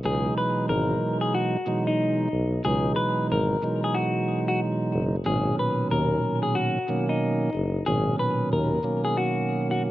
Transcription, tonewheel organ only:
0.03 B2 E3 F#3 G#3 D#4
1.66 B2 E3 F#3 G#3 D#4
2.64 B2 E3 F#3 G#3 D#4
3.62 B2 E3 F#3 G#3 D#4
5.24 A#2 B2 D#3 F#3 C#4
6.88 B2 D#3 F#3 A#3 C#4
7.86 A#2 B2 D#3 F#3 C#4
8.83 B2 D#3 F#3 A#3 C#4

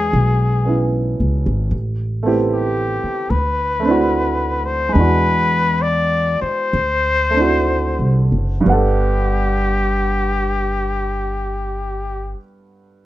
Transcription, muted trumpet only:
Already playing: G#4
2.53 G4
3.30 B4
4.65 C5
4.93 B4
5.82 D5
6.42 C5
8.68 G4

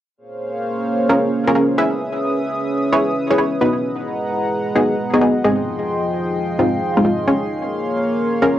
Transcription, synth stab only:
1.09 C#4 F4 G#4 A#4
1.47 C#4 F4 G#4 A#4
1.55 C#4 F4 G#4 A#4
1.78 E4 G#4 B4 E5
2.92 E4 G#4 B4 C#5
3.31 E4 G#4 B4 C#5
3.38 E4 G#4 B4 C#5
3.61 B3 D#4 F#4 B4
4.76 B3 D#4 F#4 G#4
5.14 B3 D#4 F#4 G#4
5.21 B3 D#4 F#4 G#4
5.44 G#3 C4 D#4 G#4
6.59 G#3 C4 D#4 F4
6.97 G#3 C4 D#4 F4
7.05 G#3 C4 D#4 F4
7.28 C#4 F4 G#4 C#5
8.42 C#4 F4 G#4 A#4

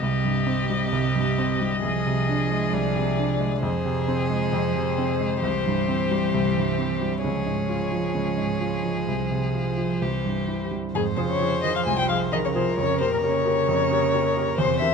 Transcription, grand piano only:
0.02 C2
0.25 G2
0.47 C4
0.70 G3
0.92 C2
1.16 G2
1.38 C4
1.61 G3
1.84 C2
2.06 C3
2.29 D4
2.51 G#3
2.73 C2
2.96 C3
3.18 D4
3.40 G#3
3.63 F2
3.85 C3
4.08 C4
4.30 G#3
4.53 F2
4.76 C3
4.98 C4
5.21 G#3
5.43 C2
5.66 G2
5.88 C4
6.11 G3
6.34 C2
6.57 G2
6.78 C4
7.01 G3
7.24 C#2
7.46 G#2
7.69 F4
7.92 F3
8.15 C#2
8.38 G#2
8.61 F4
8.84 F3
9.08 C2
9.31 C3
9.54 F4
9.77 F3
10.02 C2
10.25 G2
10.48 E4
10.71 G3
10.95 F2
11.17 F3 F4 G#4
11.40 F3 F4 G#4
11.63 F3 F4 G#4
11.86 C2
12.09 F3 F4 G#4
12.32 F3 F4 G#4
12.55 F3 F4 G#4
12.78 F2
13.00 A#3 G4 A#4
13.23 A#3 G4 A#4
13.45 A#3 G4 A#4
13.68 F2
13.91 A#3 G4 A#4
14.14 A#3 G4 A#4
14.37 A#3 G4 A#4
14.58 E2
14.81 C4 G4 A#4

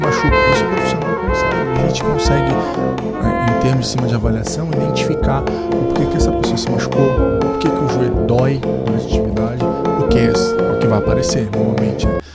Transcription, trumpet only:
0.04 C#5
0.18 A#4
0.31 C5
0.55 A#4
0.69 A4
1.04 C#5
1.17 A#4
1.28 C5
1.52 A#4
1.65 A4
2.00 C5
2.14 A4
2.26 A#4
2.50 F#4
2.64 F4
2.74 F#4
3.12 F#4
3.23 F4

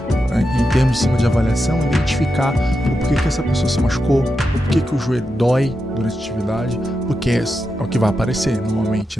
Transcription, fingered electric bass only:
0.10 B1
0.57 B1
1.02 F#1
1.49 B1
1.94 F#1
2.55 B1
3.01 B1
3.47 F#1
3.94 B1
4.39 F#1

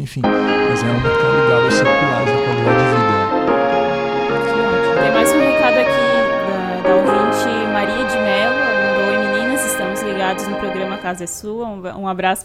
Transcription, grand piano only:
0.23 G#2 G#3 C4 D#4 G5
1.69 G#3 C4 D#4 A#4
1.86 G#2 A#3 C#4 F4 G#4
2.66 C4 D#4 F4 A4
3.31 C4 D#4 F4 A4
3.47 A#2 C#4 F4 G#4 A#4
4.96 C#4 F4 G#4 C5
5.13 D#3 C#4 D#4 G4 A4
5.19 A#4
6.84 C#4 D#4 G4 C#5
7.04 G#1 C4 D#4 G4 G#4

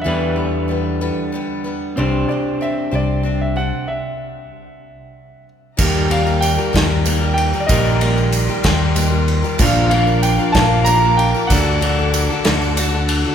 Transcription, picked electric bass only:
0.06 E2
1.98 C2
2.93 C2
5.79 D#2
6.75 D#2
7.70 A#1
8.65 D#2
9.60 A#1
10.55 A#1
11.50 D2
12.47 D2

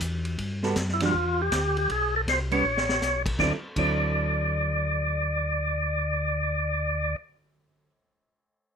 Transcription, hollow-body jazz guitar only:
0.63 G3 B3 F#4 A4
1.01 E3 G3 D4 F#4
2.51 G3 B3 C#4
3.38 D3 F#3 C4 E4
3.76 D3 F#3 C4 E4

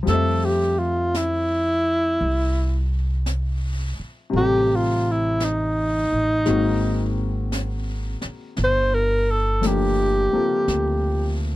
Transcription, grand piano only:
0.03 F3 G3
0.08 A3 C4
0.14 E5
4.30 C3 G3
4.35 A3 C4
4.41 G4
6.45 D#3 G#3 A#3 C4 F#4
9.61 F3 A3 A#3
9.66 D4 G4
10.33 A#3 C4 F4 A4

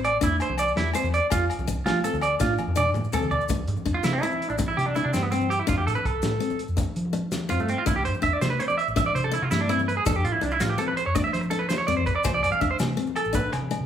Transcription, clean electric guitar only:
0.05 D5
0.23 E4
0.42 C5
0.59 D5
0.77 E4
0.95 C5
1.14 D5
1.32 F4
1.86 F4
2.04 A4
2.22 D5
2.41 F4
2.77 D5
3.14 A4
3.31 D5
3.94 F4
4.04 E4
4.13 D4
4.22 E4
4.50 D4
4.59 muted clean electric guitar stroke
4.68 E4
4.77 G4
4.86 D4
4.95 E4
5.04 D4
5.13 C4
5.22 B3
5.32 C4
5.50 G4
5.59 E4
5.69 F4
5.78 G4
5.87 A4
5.95 B4
6.06 A4
7.50 F4
7.60 A3
7.70 C4
7.78 F4
7.87 E4
7.96 G4
8.05 C5
8.23 E5
8.33 D5
8.41 C5
8.50 B4
8.60 C5
8.68 D5
8.78 E5
8.97 E5
9.06 D5
9.15 C5
9.24 A4
9.34 E4
9.42 F4
9.51 E4
9.61 D4
9.70 E4
9.88 B4
9.97 G#4
10.06 A4
10.16 G4
10.25 F4
10.33 E4
10.42 D4
10.52 E4
10.60 F4
10.70 G4
10.79 A4
10.88 B4
10.97 C5
11.06 C#5
11.15 D5
11.24 E5
11.33 C5
11.41 muted clean electric guitar stroke
11.50 A4
11.59 B4
11.69 C5
11.78 C#5
11.87 D5
11.97 C5
12.06 B4
12.16 D5
12.25 C5
12.34 D5
12.43 D5
12.52 F5
12.61 E5
12.71 C5
13.16 A4
13.35 B4
13.53 muted clean electric guitar stroke

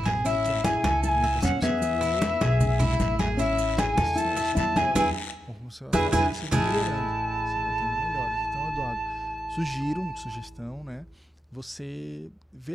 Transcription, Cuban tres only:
0.05 G#4
0.26 E4
0.65 G#4
0.84 A4
1.24 E5
1.62 G#4
2.01 E4
2.41 G#4
2.79 E4
3.19 G#4
3.39 E4
3.79 G#4
3.97 A4
4.36 E5
4.76 G#4
4.95 E4 G#4 B4
5.93 E4 G#4 B4
6.12 E4 G#4 B4
6.51 G#3 A3 E4

